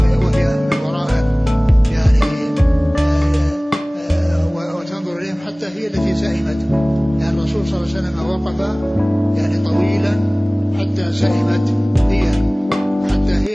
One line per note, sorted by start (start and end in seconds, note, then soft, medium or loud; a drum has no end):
0.00 0.46 A1 loud
0.00 2.92 D3 medium
0.00 2.92 G3 medium
0.00 0.31 A3 medium
0.00 1.09 B3 medium
0.00 0.31 A4 medium
0.22 cross-stick soft
0.33 1.05 C#4 medium
0.33 1.04 C#5 loud
0.33 closed hi-hat medium
0.72 cross-stick loud
0.72 closed hi-hat medium
1.09 2.02 A1 medium
1.09 1.44 B3 medium
1.09 1.47 B4 medium
1.09 closed hi-hat medium
1.47 2.18 A3 medium
1.47 2.17 A4 loud
1.47 closed hi-hat medium
1.69 kick medium
1.85 closed hi-hat medium
2.06 kick medium
2.21 2.57 D4 medium
2.21 2.56 D5 loud
2.21 cross-stick loud
2.21 closed hi-hat medium
2.56 2.91 D#2 medium
2.56 2.94 C#4 medium
2.56 2.97 C#5 loud
2.56 kick medium
2.56 closed hi-hat medium
2.95 3.47 D2 loud
2.95 5.18 D4 medium
2.95 5.16 D5 loud
2.95 closed hi-hat medium
3.22 cross-stick soft
3.34 closed hi-hat medium
3.72 cross-stick loud
3.72 closed hi-hat medium
4.08 4.45 E2 medium
4.08 5.17 E3 soft
4.08 5.17 F#3 soft
4.08 5.17 C#5 medium
4.08 closed hi-hat medium
5.93 6.60 D2 medium
5.93 6.61 F#3 medium
5.93 6.61 A3 medium
5.93 6.62 C#4 medium
5.98 6.62 E4 medium
6.69 7.98 D2 medium
6.69 7.99 F#3 medium
6.69 8.00 A3 medium
6.69 8.00 C#4 medium
6.74 8.01 E4 medium
8.21 8.57 A3 soft
8.21 8.57 F#4 medium
8.59 8.80 C#4 medium
8.59 8.80 A4 medium
8.82 8.98 E4 medium
8.82 9.17 C#5 medium
8.95 9.61 G2 medium
8.95 9.61 A3 medium
8.95 9.62 B3 medium
8.95 9.62 D4 medium
8.99 9.63 E4 medium
9.70 10.99 G2 medium
9.70 10.99 A3 medium
9.70 11.00 B3 medium
9.70 11.01 D4 medium
9.74 11.01 E4 medium
11.20 11.86 G#2 medium
11.20 11.86 A#3 medium
11.20 11.87 B3 medium
11.20 11.87 D4 medium
11.24 11.30 E4 medium
11.31 11.91 F4 medium
11.95 12.46 A1 loud
11.95 12.61 G3 medium
11.95 12.61 B3 medium
11.95 12.62 D4 medium
11.95 kick loud
11.95 closed hi-hat medium
11.99 12.63 E4 medium
12.22 cross-stick soft
12.33 closed hi-hat medium
12.69 13.47 G3 medium
12.69 13.47 B3 medium
12.69 13.47 D4 medium
12.69 cross-stick medium
12.69 closed hi-hat medium
12.74 13.47 G4 medium
13.09 13.40 G1 medium
13.09 closed hi-hat medium